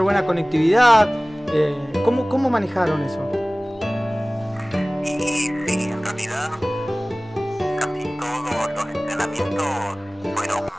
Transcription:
0.10 D3 F#4
0.55 A4
0.94 E5
1.00 A3 D4 D5
1.47 C#5
1.94 G2 B4
2.86 G3 E4 A4
3.33 G4
3.81 A2 G3 C#4 E5
4.73 D3 F#3 D4 D5
5.19 B4
5.67 A2 F#3 D4 A4
6.62 A2 A3 C#4 B4
6.88 G4
7.11 A4
7.36 G4
7.60 D3 F#4
8.05 A4
8.51 A3 D4 D5
8.95 C#5
9.19 A4
9.39 G2 B4
9.45 C#5
9.51 B4
10.24 G3 E4 A4

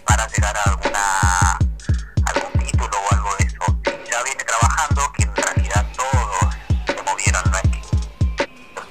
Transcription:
0.10 kick, closed hi-hat
0.29 open hi-hat
0.38 kick
0.47 closed hi-hat
0.66 kick, closed hi-hat
0.85 snare, clap, closed hi-hat
1.04 closed hi-hat
1.23 kick, closed hi-hat
1.29 closed hi-hat
1.35 closed hi-hat
1.42 kick, closed hi-hat
1.61 kick, closed hi-hat
1.80 closed hi-hat, open hi-hat
1.84 closed hi-hat
1.89 kick, closed hi-hat
1.94 closed hi-hat
1.98 closed hi-hat
2.17 kick, closed hi-hat
2.36 snare, clap, closed hi-hat
2.55 kick
2.74 kick, closed hi-hat
2.92 closed hi-hat
3.12 kick, closed hi-hat
3.30 open hi-hat
3.40 kick
3.49 closed hi-hat
3.68 kick, closed hi-hat
3.87 snare, clap, closed hi-hat
4.06 closed hi-hat
4.62 kick, closed hi-hat
4.81 closed hi-hat, open hi-hat
4.86 closed hi-hat
4.91 kick, closed hi-hat
4.96 closed hi-hat
5.00 closed hi-hat
5.19 kick, closed hi-hat
5.38 snare, clap, closed hi-hat
5.57 kick
5.75 kick, closed hi-hat
5.94 closed hi-hat
6.13 kick, closed hi-hat
6.32 open hi-hat
6.42 kick
6.51 closed hi-hat
6.70 kick, closed hi-hat
6.89 snare, clap, closed hi-hat
7.08 closed hi-hat
7.27 kick, closed hi-hat
7.33 closed hi-hat
7.39 closed hi-hat
7.45 kick, closed hi-hat
7.64 kick, closed hi-hat
7.83 closed hi-hat, open hi-hat
7.88 closed hi-hat
7.93 kick, closed hi-hat
7.97 closed hi-hat
8.02 closed hi-hat
8.21 kick, closed hi-hat
8.40 snare, clap, closed hi-hat

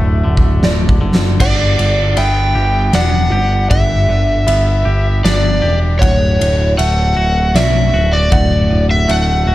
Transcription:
Already playing: D1 D2 D3 A3 E5
0.24 D1 D3
0.37 kick
0.63 D1 D5, snare
0.89 kick
1.01 F#1 D3
1.15 snare
1.40 G1 G2 D5 F#5, kick, crash
1.79 G1 D3, ride
2.17 G1 B3 E5 G5, ride
2.55 G1 G4
2.93 E1 D4 D5 F#5, snare, ride
3.32 G1 G4
3.70 G1 G2 E5 F#5, kick, ride
4.09 G1 D3
4.47 G1 B3 E5, ride
4.85 G1 G4
5.24 G1 D4 D5, snare, ride
5.62 E1 G4
5.99 D1 D2 C#5 F#5, kick, ride
6.39 D1 A2, ride
6.78 D1 A3 E5 F#5, ride
7.17 D1 F#4
7.55 B1 D5 E5, snare, ride
7.94 D1 F#4
8.13 D5
8.32 D1 D2 F#5, kick, ride
8.70 D1 A2
8.91 E5
9.08 D1 A3 E5 F#5, ride
9.47 D1 F#4

